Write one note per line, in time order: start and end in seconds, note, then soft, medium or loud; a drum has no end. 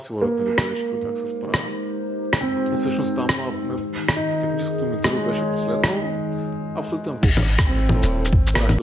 0.21 3.73 G#3 medium
0.21 0.98 A#3 medium
0.58 cross-stick medium
0.64 6.35 D#4 medium
0.82 3.73 G4 medium
0.82 3.72 C5 medium
1.54 cross-stick medium
2.33 cross-stick medium
2.41 3.17 C4 medium
3.29 cross-stick loud
3.72 6.35 D#3 medium
4.08 cross-stick medium
4.13 4.93 D#4 medium
4.13 6.36 G#4 medium
4.88 6.36 C#5 medium
5.04 5.81 G#3 medium
5.04 cross-stick loud
5.84 cross-stick medium
7.23 8.01 G#1 medium
7.23 kick loud
7.23 crash medium
7.37 low bongo soft
7.37 shaker soft
7.58 kick loud
7.58 cross-stick medium
7.58 shaker soft
7.67 8.43 C4 soft
7.89 low bongo medium
8.02 8.32 D#1 medium
8.02 shaker medium
8.25 shaker soft
8.32 8.79 G#1 medium
8.32 kick medium
8.47 shaker medium
8.54 8.79 A#3 medium
8.54 cross-stick loud
8.69 low bongo medium
8.69 shaker soft